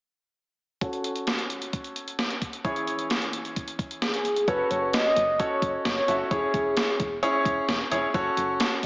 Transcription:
0.81 C#4 F#4 A4 C#5, kick, closed hi-hat
0.93 closed hi-hat
1.04 closed hi-hat
1.16 closed hi-hat
1.27 snare, closed hi-hat
1.39 closed hi-hat
1.50 closed hi-hat
1.62 closed hi-hat
1.73 kick, closed hi-hat
1.84 closed hi-hat
1.96 closed hi-hat
2.08 closed hi-hat
2.19 snare, closed hi-hat
2.30 closed hi-hat
2.42 kick, closed hi-hat
2.53 closed hi-hat
2.65 E3 C#4 E4 G#4 C#5, kick, closed hi-hat
2.76 closed hi-hat
2.87 closed hi-hat
2.99 closed hi-hat
3.10 snare, closed hi-hat
3.22 closed hi-hat
3.33 closed hi-hat
3.45 closed hi-hat
3.56 kick, closed hi-hat
3.68 closed hi-hat
3.79 kick, closed hi-hat
3.91 closed hi-hat
4.02 G#4, snare, closed hi-hat
4.14 closed hi-hat
4.25 closed hi-hat
4.36 closed hi-hat
4.48 F#1 C#4 F#4 A4 B4 C#5, kick, closed hi-hat
4.71 F#1 C#5, closed hi-hat
4.93 D#5, snare, closed hi-hat
5.16 F#1, closed hi-hat
5.39 C#4 F#4 A4 C#5, kick, closed hi-hat
5.62 F#1, kick, closed hi-hat
5.85 F#1 C#5, snare, closed hi-hat
6.08 F#1 C#4 F#4 A4 E5, closed hi-hat
6.31 E1 C#4 E4 G#4 C#5, kick, closed hi-hat
6.54 E1, kick, closed hi-hat
6.77 snare, closed hi-hat
7.00 E1, kick, closed hi-hat
7.23 C#4 E4 G#4 C#5, closed hi-hat
7.45 E1, kick, closed hi-hat
7.69 E1, snare, closed hi-hat
7.91 E1 C#4 E4 G#4 C#5, closed hi-hat
8.14 F#1 C#4 F#4 A4 C#5, kick, closed hi-hat
8.37 F#1, closed hi-hat
8.60 snare, closed hi-hat

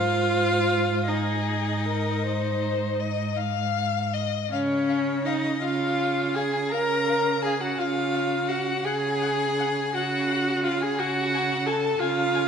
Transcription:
Already playing: G#2 F4 C5 F5
1.07 D#4 G#4 D#5
1.85 A#4
2.23 C5
2.99 D#5
3.37 F5
4.14 D#5
4.51 C#3 C#4 C#5 F5
4.89 F5
5.25 D#4 D#5 F5
5.62 C#3 F4 F5
5.99 F5
6.35 G#4 F5 G#5
6.71 C#3 A#4 F5 A#5
7.09 F5
7.42 G#4 F5 G#5
7.61 F#4 F#5
7.78 C#3 F4 F5
8.15 F5
8.48 F#4 F5 F#5
8.85 C#3 G#4 F#5 G#5
9.22 F#5
9.59 F#5
9.94 C#3 F#4 F#5
10.31 F#5
10.64 F4 F5 F#5
10.81 G#4 G#5
10.99 C#3 F#4 F#5 G#5
11.34 G#5
11.66 A4 G#5 A5
12.00 C#3 F4 F5 G#5
12.35 G#5

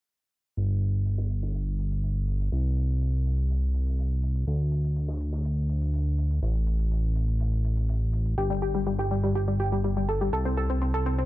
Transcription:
0.57 G1, closed hi-hat
0.81 closed hi-hat
0.94 closed hi-hat
1.06 closed hi-hat
1.18 snare
1.30 closed hi-hat
1.43 snare, closed hi-hat
1.55 closed hi-hat
1.79 closed hi-hat
1.90 closed hi-hat
1.92 closed hi-hat
2.03 closed hi-hat
2.28 closed hi-hat
2.40 closed hi-hat
2.52 C2, closed hi-hat
2.77 closed hi-hat
2.89 closed hi-hat
3.01 closed hi-hat
3.26 closed hi-hat
3.38 closed hi-hat
3.50 closed hi-hat
3.74 closed hi-hat
3.86 closed hi-hat
3.98 closed hi-hat
4.23 closed hi-hat
4.35 closed hi-hat
4.47 D2, closed hi-hat
4.72 closed hi-hat
4.84 closed hi-hat
4.96 closed hi-hat
5.08 snare
5.20 closed hi-hat
5.33 snare, closed hi-hat
5.45 closed hi-hat
5.69 closed hi-hat
5.82 closed hi-hat
5.94 closed hi-hat
6.18 closed hi-hat
6.31 closed hi-hat
6.43 A1, closed hi-hat
6.55 closed hi-hat
6.67 closed hi-hat
6.79 closed hi-hat
6.91 closed hi-hat
7.16 closed hi-hat
7.28 closed hi-hat
7.40 closed hi-hat
7.52 closed hi-hat
7.64 closed hi-hat
7.77 closed hi-hat
7.89 closed hi-hat
8.13 closed hi-hat
8.26 closed hi-hat
8.38 G1 G4, closed hi-hat
8.50 G3
8.62 G4, closed hi-hat
8.74 G3, closed hi-hat
8.86 G3, closed hi-hat
8.98 G4, snare
9.11 G3, closed hi-hat
9.23 G3, snare, closed hi-hat
9.34 G4, closed hi-hat
9.48 G3
9.59 G4, closed hi-hat
9.72 G3, closed hi-hat
9.84 G3, closed hi-hat
9.97 G3
10.08 A4, closed hi-hat
10.21 G3, closed hi-hat
10.32 C2 A4, closed hi-hat
10.45 C4
10.57 A4, closed hi-hat
10.70 C4, closed hi-hat
10.82 C4, closed hi-hat
10.94 A4
11.06 C4, closed hi-hat
11.18 C4, closed hi-hat

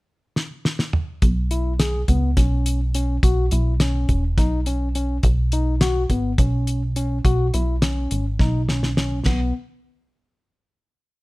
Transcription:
0.36 snare
0.65 snare
0.79 snare
0.93 mid tom
1.22 B1, kick, closed hi-hat
1.51 E4, closed hi-hat
1.80 G#4, snare, closed hi-hat
2.08 C#2 B3, kick, closed hi-hat
2.37 B1 C#4, kick, snare, closed hi-hat
2.66 closed hi-hat
2.94 C#4, closed hi-hat
3.23 B1 F#4, kick, closed hi-hat
3.51 B1 E4, closed hi-hat
3.80 C#4, snare, closed hi-hat
4.09 E1, kick, closed hi-hat
4.38 B1 D#4, kick, snare, closed hi-hat
4.66 C#4, closed hi-hat
4.95 C#4, closed hi-hat
5.23 B1, kick, closed hi-hat
5.52 D#4, closed hi-hat
5.81 F#4, snare, closed hi-hat
6.10 G#1 B3, kick, closed hi-hat
6.38 B1 C#4, kick, closed hi-hat
6.67 closed hi-hat
6.96 C#4, closed hi-hat
7.25 B1 F#4, kick, closed hi-hat
7.54 B1 E4, closed hi-hat
7.82 C#4, snare, closed hi-hat
8.11 G#1, closed hi-hat
8.39 B1 D#4, kick, snare
8.69 C#4, snare
8.83 snare
8.97 C#4, snare
9.26 B1 B3, kick, snare, ride bell

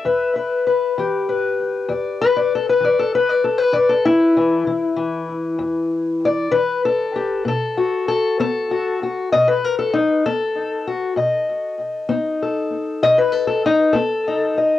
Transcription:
Already playing: E5
0.05 E2 B4
0.36 B4
0.67 B4
0.98 E3 G4
1.29 B4
1.89 E2 D5
2.21 B4
2.37 D5
2.55 A4
2.69 B4
2.80 E3
2.85 D5
2.99 A4
3.15 B4
3.29 D5
3.44 A4
3.58 B4
3.73 E2 D5
3.89 A4
4.05 E4
4.37 E3
4.67 E3
4.96 E3
5.59 E2
6.25 D5
6.51 E3 B4
6.85 A4
7.16 G4
7.45 B2 A4
7.77 F#4
8.08 A4
8.40 B3 A4
8.71 F#4
9.03 F#4
9.32 B2 D#5
9.48 B4
9.64 A#4
9.79 A4
9.94 D#4
10.26 B3 A4
10.87 F#4
11.16 B2 D#5
12.09 B3 D#4
12.43 A4
13.03 B2 D#5
13.18 B4
13.32 A4
13.47 A4
13.66 D#4
13.93 B3 A4
14.28 D#4
14.58 D#5

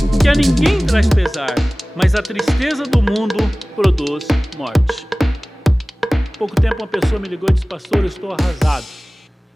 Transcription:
Already playing: E1 A4 E5 C6
0.13 maracas
0.20 kick, closed hi-hat, maracas
0.35 closed hi-hat, maracas
0.43 A1, closed hi-hat, maracas
0.57 closed hi-hat, maracas
0.66 kick, snare, maracas
0.80 closed hi-hat, maracas
0.89 D2, closed hi-hat, maracas
1.03 closed hi-hat, maracas
1.11 E4, kick, closed hi-hat
1.18 B4
1.25 cross-stick
1.34 closed hi-hat
1.48 cross-stick, closed hi-hat
1.57 kick, snare
1.71 closed hi-hat
1.79 G5, closed hi-hat
2.02 kick, closed hi-hat
2.16 closed hi-hat
2.25 closed hi-hat
2.39 cross-stick, closed hi-hat
2.48 kick, snare
2.62 closed hi-hat
2.71 closed hi-hat
2.85 closed hi-hat
2.93 kick, closed hi-hat
3.07 cross-stick
3.16 closed hi-hat
3.30 cross-stick, closed hi-hat
3.39 kick, snare
3.53 closed hi-hat
3.61 closed hi-hat
3.84 kick, closed hi-hat
3.98 closed hi-hat
4.07 closed hi-hat
4.21 closed hi-hat
4.30 kick, snare
4.44 closed hi-hat
4.52 closed hi-hat
4.67 closed hi-hat
4.75 kick, closed hi-hat
4.89 cross-stick
4.98 closed hi-hat
5.12 cross-stick, closed hi-hat
5.21 kick, snare
5.35 closed hi-hat
5.43 closed hi-hat
5.66 kick, closed hi-hat
5.80 closed hi-hat
5.89 closed hi-hat
6.03 cross-stick, closed hi-hat
6.12 kick, snare
6.26 closed hi-hat
6.34 closed hi-hat
6.48 closed hi-hat
6.57 kick, closed hi-hat
6.71 cross-stick
6.80 closed hi-hat
6.94 cross-stick, closed hi-hat
7.02 kick, snare
7.17 closed hi-hat
7.25 closed hi-hat
7.48 kick, closed hi-hat
7.62 closed hi-hat
7.71 closed hi-hat
7.85 closed hi-hat
7.93 kick, snare
8.08 closed hi-hat
8.16 closed hi-hat
8.30 closed hi-hat
8.39 kick, snare
8.62 kick, crash

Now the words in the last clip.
que a ninguém traz pesar, mas a tristeza do mundo produz morte. Pouco tempo uma pessoa me ligou e disse: Pastor, eu estou arrasado